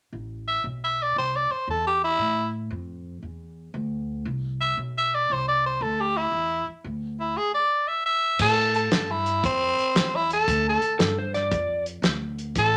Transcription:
0.13 A1
0.48 E5
0.64 B1
0.84 E5
1.02 D5
1.16 C2 C5
1.36 D5
1.50 C5, muted upright bass stroke
1.67 E2 A4
1.87 G4
2.04 E4
2.18 A2
2.70 F2
3.22 E2
3.74 D2
4.25 C2
4.61 E5
4.77 B1
4.98 E5
5.14 D5
5.30 C2 C5
5.48 D5
5.66 C5
5.81 D2 A4
6.00 G4
6.17 E4
6.32 E2
6.67 muted upright bass stroke
6.84 D2
7.20 E4
7.37 G#4
7.54 D5
7.88 E5
8.06 E5
8.39 A2 A4, kick, crash
8.74 A4, closed hi-hat
8.91 G2, snare, closed hi-hat
9.11 E4
9.26 closed hi-hat
9.44 F2 C4, kick, closed hi-hat
9.78 muted upright bass stroke, closed hi-hat
9.95 E2, snare, closed hi-hat
10.15 E4
10.30 A4, closed hi-hat
10.47 D2, kick, closed hi-hat
10.69 A4
10.82 muted upright bass stroke, closed hi-hat
10.99 G2 A4, snare, closed hi-hat
11.19 C5
11.34 D5, snare, closed hi-hat
11.51 F2, kick, closed hi-hat
11.86 closed hi-hat
12.02 D2, snare, closed hi-hat
12.38 closed hi-hat
12.55 A1 A4, kick, closed hi-hat

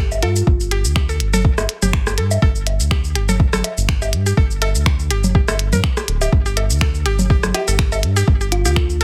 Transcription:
Already playing: G1 G4
0.12 low woodblock, shaker
0.23 G2 F4 A4, closed hi-hat
0.36 shaker
0.47 G1, kick
0.60 shaker
0.71 G4, closed hi-hat
0.85 D2, shaker
0.96 G4, finger snap, kick
1.09 A4, shaker
1.20 G1, closed hi-hat
1.33 A4, low conga, shaker
1.45 kick
1.58 G1, cross-stick, low woodblock, shaker
1.69 closed hi-hat
1.82 G1 G4, low conga, shaker
1.93 finger snap, kick
2.07 G4, cross-stick, shaker
2.18 G2 A4, closed hi-hat
2.31 low woodblock, shaker
2.42 G1 A4, kick
2.56 shaker
2.67 closed hi-hat, low woodblock
2.80 D2, shaker
2.91 G4, finger snap, kick
3.04 shaker
3.15 G1 G4, closed hi-hat
3.29 A4, low conga, shaker
3.40 kick
3.53 G1 A4, cross-stick, low conga, shaker
3.64 closed hi-hat, low woodblock
3.77 G1, shaker
3.89 finger snap, kick
4.02 G4, low woodblock, shaker
4.13 G2, closed hi-hat
4.26 G4, shaker
4.37 G1 A4, kick
4.51 shaker
4.62 A4, closed hi-hat, low woodblock
4.75 D2, shaker
4.86 finger snap, kick
4.99 shaker
5.10 G1 G4, closed hi-hat
5.24 low conga, shaker
5.35 G4, kick
5.48 G1 A4, cross-stick, low woodblock, shaker
5.59 closed hi-hat
5.73 G2 A#4, low conga, shaker
5.84 finger snap, kick
5.97 G4, cross-stick, shaker
6.08 D1, closed hi-hat
6.21 G4, low woodblock, shaker
6.32 G1, kick
6.46 G4, shaker
6.57 A4, closed hi-hat, low woodblock
6.70 D2, shaker
6.81 A4, finger snap, kick
6.95 shaker
7.06 G1 G4, closed hi-hat
7.19 low conga, shaker
7.30 G4, kick
7.43 G1, cross-stick, low conga, shaker
7.54 G4, closed hi-hat, low woodblock
7.68 G1 A4, shaker
7.79 finger snap, kick
7.92 A4, low woodblock, shaker
8.03 G2, closed hi-hat
8.16 G4, shaker
8.28 G1, kick
8.41 G4, shaker
8.52 F4, closed hi-hat
8.65 D2 F4 G4, shaker
8.76 A4, finger snap, kick
8.90 shaker

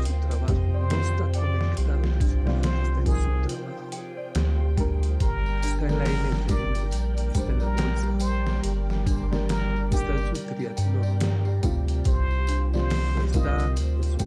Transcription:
Already playing: D4 F4 G4 A#4 C5 D5 G5
0.05 D2, closed hi-hat
0.31 closed hi-hat
0.47 F2 C3 G3 G4 G5, kick, closed hi-hat
0.74 C5 D5
0.90 G4, snare, closed hi-hat
1.18 G4
1.34 D5 G5, closed hi-hat
1.61 snare
1.77 C2 G4, closed hi-hat
2.04 snare
2.20 D4, kick, closed hi-hat
2.45 C3 G3 F4 D5, snare
2.63 C5, snare, closed hi-hat
3.05 C3 F3 D#4 G#4 A#4, kick, closed hi-hat
3.49 closed hi-hat
3.92 G5, closed hi-hat
4.17 D5
4.35 D2 G4, snare, closed hi-hat
4.60 G4
4.77 G3 D4 A#4 G5, kick, closed hi-hat
5.03 closed hi-hat
5.20 G1 G3 G4 A#4 D5, kick, closed hi-hat, tambourine
5.46 tambourine
5.62 D4, closed hi-hat, tambourine
5.88 G3 D4 A#4 D5, snare, tambourine
6.05 snare, open hi-hat, tambourine
6.31 snare, tambourine
6.48 G3 D4 A#4 D5, kick, closed hi-hat, tambourine
6.75 closed hi-hat, tambourine
6.91 A#1, closed hi-hat, tambourine
7.17 closed hi-hat, tambourine
7.35 A#1 G3 D4 C5 G5, kick, closed hi-hat, tambourine
7.60 A#4 D5, tambourine
7.77 G4, snare, closed hi-hat, tambourine
8.01 G4, tambourine
8.19 C5 G5, closed hi-hat, tambourine
8.46 snare, tambourine
8.63 G1 G4, closed hi-hat, tambourine
8.90 snare, tambourine
9.06 D4, kick, closed hi-hat, tambourine
9.31 G3 D4 A#4 D5, snare, tambourine
9.49 A#4, snare, closed hi-hat, tambourine
9.76 tambourine
9.91 G3 D4 G4 A#4, kick, closed hi-hat, tambourine
10.18 tambourine
10.34 closed hi-hat, tambourine
10.59 tambourine
10.77 G2 G5, closed hi-hat, tambourine
11.03 D5, tambourine
11.20 G4, snare, closed hi-hat, tambourine
11.45 G4, tambourine
11.63 D2 C3 G3 F4 G5, kick, closed hi-hat, tambourine
11.88 closed hi-hat, tambourine
12.04 C2 F4 G4 C5, kick, closed hi-hat, tambourine
12.31 tambourine
12.47 D4, closed hi-hat, tambourine
12.73 C3 G3 F4 C5 D5, snare, tambourine
12.90 snare, open hi-hat, tambourine
13.17 snare, tambourine
13.33 C3 G3 F4 A#4 D#5, kick, closed hi-hat, tambourine
13.58 closed hi-hat, tambourine
13.76 D2, closed hi-hat, tambourine
14.02 closed hi-hat, tambourine
14.19 F2 C3 G3 G4 G5, kick, closed hi-hat, tambourine

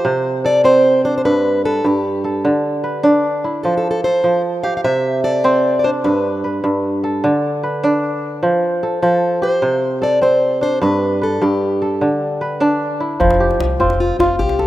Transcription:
Already playing: F3 G4 A4 C5
0.05 C3
0.44 A4 D5
0.64 C4 C5
1.05 D4 C5
1.18 C5
1.25 G2 B4
1.65 A4 B4
1.84 G2 G4
2.24 A4
2.45 D3
2.84 B4
3.04 D4
3.44 E4
3.63 F3 A4
3.78 A4
3.91 A4
4.04 A4 C5
4.24 F3
4.64 G4 F5
4.77 F5
4.84 C3 E5
5.24 A4 D5
5.44 C4
5.79 D5
5.84 D4 C5
6.04 G2 B4
6.44 B4
6.64 G2
7.04 A4
7.24 D3
7.63 B4
7.84 D4
8.43 F3
8.83 A4
9.02 F3 A4
9.42 G4 C5
9.62 C3
10.02 A4 D5
10.22 C4 C5
10.61 D4 C5
10.81 G2 B4
11.22 A4 B4
11.42 G2 G4
11.82 A4
12.01 D3
12.41 B4
12.61 D4
13.00 E4
13.20 F1 F3, djembe tone, djembe bass
13.30 djembe slap
13.40 G4
13.51 djembe tone
13.60 C2, djembe slap
13.70 djembe slap
13.80 F1 C4 F4, djembe bass
13.90 djembe slap, djembe tone
14.00 F4
14.19 F1 F4, djembe slap, djembe tone
14.39 C2 G4, djembe slap, djembe bass
14.49 djembe slap
14.59 A4, djembe slap, djembe tone

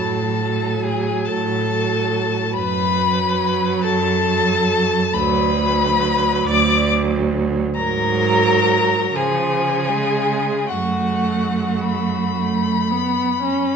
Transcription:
Already playing: A2 F#3 A4 A5
0.40 F#3
0.83 G#4 G#5
1.25 A2 A4 A5
1.71 F#3
2.54 F#2 B4 B5
2.99 F#3
3.83 F#2 A4 A5
4.27 F#3
5.14 D2 F#3 B4 B5
5.58 F#3
6.45 D2 D5 D6
6.89 F#3
7.76 G#2 F#3 A#4 A#5
9.15 C#3 F3 G#4 G#5
9.89 G#3
10.69 F#2 A3 F#4 F#5
11.84 B5
12.37 A3
12.91 B3
13.42 C#4

